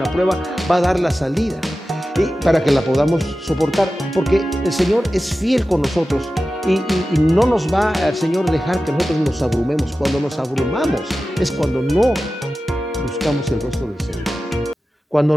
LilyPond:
<<
  \new Staff \with { instrumentName = "Lead electric guitar" } { \time 4/4 \key ees \minor \tempo 4 = 114 ees'4 r2. | ces''8 bes'4. aes'4 f'8 des'8~ | des'4 r2. | bes'8 aes'4. ges'4 ges'8 ees'8~ |
ees'4 r2. | bes'8 aes'4 bes'4 ces''8 ces''8 bes'8~ | bes'2. r8 bes'8 | }
  \new Staff \with { instrumentName = "Grand piano" } { \time 4/4 \key ees \minor <bes ees' ges'>2.~ <bes ees' ges'>8 <bes ees' ges'>8 | <aes des' f'>1 | <aes des' f'>2.~ <aes des' f'>8 <aes des' f'>8 | <bes ees' ges'>1 |
<bes ees' ges'>1 | <aes des' f'>1 | <bes des' f'>2. <bes des' f'>4 | }
  \new Staff \with { instrumentName = "Analog synth bass" } { \clef bass \time 4/4 \key ees \minor ees,16 r16 ees,16 r16 ees,16 r16 ees,16 ees,16 ees,16 r16 ees,16 ees,16 ees,16 r16 ees16 r16 | des,16 r16 des,16 r16 des,16 r16 des,16 des,16 des,16 r16 des,16 des,16 des,16 r16 des16 r16 | des,16 r16 des,16 r16 des,16 r16 des,16 des,16 des,16 r16 des,16 des,16 des,16 r16 des16 r16 | ees,16 r16 ees,16 r16 ees,16 r16 ees,16 ees,16 ees,16 r16 ees,16 ees,16 ees,16 r16 ees16 r16 |
ees,16 r16 ees,16 r16 ees,16 r16 ees,16 ees,16 ees,16 r16 ees,16 ees,16 ees,16 r16 ees16 r16 | des,16 r16 des,16 r16 des,16 r16 des,16 des,16 des,16 r16 des,16 des,16 des,16 r16 des16 r16 | bes,,16 r16 bes,,16 r16 bes,,16 r16 bes,,16 bes,,16 bes,,16 r16 bes,,16 bes,,16 bes,,16 r16 bes,16 r16 | }
  \new DrumStaff \with { instrumentName = "Drums" } \drummode { \time 4/4 <hh bd>8 hh16 hh16 <hh sn>8 <hh bd>16 hh16 <hh bd>8 <hh bd>16 hh16 <hh sn>8 hh16 hh16 | <hh bd>8 hh16 hh16 <hh sn>8 <hh bd>16 hh16 <hh bd>8 hh16 hh16 <hh sn>8 hh16 hh16 | <hh bd>8 hh16 hh16 <hh sn>8 <hh bd>16 hh16 <hh bd>8 <hh bd>16 hh16 <hh sn>8 <hh bd>16 hh16 | <hh bd>8 hh16 hh16 <hh sn>8 <hh bd>16 hh16 <hh bd>8 hh16 hh16 <hh sn>8 hh16 hh16 |
<hh bd>8 hh16 hh16 <hh sn>8 <hh bd>16 hh16 <hh bd>8 <hh bd>16 hh16 <hh sn>8 hh16 hh16 | <hh bd>8 hh16 hh16 <hh sn>8 <hh bd>16 hh16 <hh bd>8 hh16 hh16 <hh sn>8 hh16 hh16 | <hh bd>8 hh16 hh16 <hh sn>8 <hh bd>16 hh16 <hh bd>8 <hh bd>16 hh16 <hh sn>8 <hh bd>16 hh16 | }
>>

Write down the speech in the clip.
la prueba va a dar la salida y para que la podamos soportar, porque el Señor es fiel con nosotros y, no nos va al Señor dejar que nosotros nos abrumemos. Cuando nos abrumamos es cuando no buscamos el rostro del Señor. Cuando